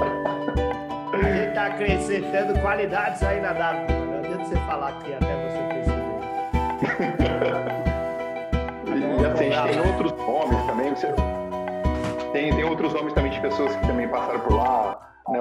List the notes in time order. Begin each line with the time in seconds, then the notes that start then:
Already playing: D3 B3 D4 G4 B4 D5 G5 B5
0.05 bombo rim
0.25 B4 D5 G5 B5
0.41 B4 D5 B5
0.55 G4 B4 D5 G5 B5, bombo low
0.71 D5, bombo rim
0.89 B4 D5 E5 G5 B5
1.07 B4 D5 B5
1.22 D3 A4 D5 E5 F#5, bombo rim, bombo low
1.56 A4 D5 F#5
1.71 D5 F#5, bombo rim
1.88 A3 D4 F#4 A4 D5 F#5, bombo low
2.06 bombo rim
2.21 A4 D5 F#5
2.39 D5 F#5
2.54 A4 D5 F#5, bombo low
2.72 bombo rim
2.88 A4 D5 F#5
3.06 D5 F#5
3.19 E3 E4 G4 B4 E5 G5, bombo low
3.39 bombo rim
3.55 E4 B4 E5 G5, bombo rim
3.72 E4 B4 G5, bombo rim
3.88 B3 E4 G4 B4 E5 G5, bombo low
4.23 E4 B4 E5 G5
4.38 E4 B4 G5, bombo rim
4.54 E4 G4 B4 E5 G5, bombo low
4.71 bombo rim
4.87 E4 B4 E5 G5
5.04 E4 B4 G5, bombo rim
5.21 E3 E4 G4 B4 E5 G5, bombo rim, bombo low
5.54 E4 B4 E5 G5
5.70 E4 B4 G5, bombo rim
5.86 B3 E4 G4 B4 E5 G5, bombo low
6.03 bombo rim
6.19 E4 B4 E5 G5
6.37 E4 B4 G5
6.53 B3 E4 G4 B4 E5 G5 A5, bombo low
6.70 bombo rim
6.78 A5
6.84 E4 B4 E5 G5
7.03 E4 B4 G5
7.18 B2 E4 G4 B4 E5 G5, bombo rim, bombo low
7.53 E4 B4 E5 G5
7.70 E4 B4 G5, bombo rim
7.85 B3 E4 G4 B4 E5 G5, bombo low
8.03 bombo rim
8.19 E4 B4 E5 G5
8.36 E4 B4 G5
8.52 B3 E4 G4 B4 E5 G5, bombo low
8.68 bombo rim
8.86 E4 B4 E5 G5
9.00 E4 B4 G5
9.18 B2 B4 D#5 F#5, bombo rim, bombo low
9.53 B4 D#5 F#5
9.68 D#5 F#5, bombo rim
9.85 B3 D#4 F#4 B4 D#5 F#5, bombo low
10.17 B4 D#5 F#5
10.36 D#5 F#5
10.50 B3 D#4 F#4 B4 D#5 F#5 A5, bombo low
10.69 bombo rim
10.84 B4 D#5 F#5
11.01 D#5 F#5
11.17 F#2 B4 D#5 F#5, bombo low
11.35 bombo rim
11.51 B4 D#5 F#5, bombo rim
11.68 D#5 F#5, bombo rim
11.84 B3 D#4 F#4 B4 D#5 F#5, bombo low
12.18 B4 D#5 F#5, bombo rim
12.34 D#5 F#5, bombo rim
12.51 B3 D#4 F#4 B4 D#5 F#5, bombo rim, bombo low
12.67 bombo rim
12.83 B4 D#5 F#5, bombo rim
13.00 D#5 F#5
13.16 G2 G4 B4 D5 E5 G5 B5, bombo rim, bombo low
13.50 B4 D5 G5 B5
13.67 B4 D5 B5, bombo rim
13.83 B3 D4 G4 B4 D5 G5 B5, bombo low
14.00 bombo rim
14.16 B4 D5 G5 B5
14.34 B4 D5 B5
14.49 B3 D4 G4 B4 D5 G5 A5 B5, bombo low
14.65 bombo rim
14.83 B4 D5 G5 B5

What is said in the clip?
A gente tá acrescentando qualidades aí na dádiva. Não adianta você falar que até você fez cerveja. E, e assim, a gente tem outros nomes também. Você, tem, tem outros nomes também de pessoas que também passaram por lá, né?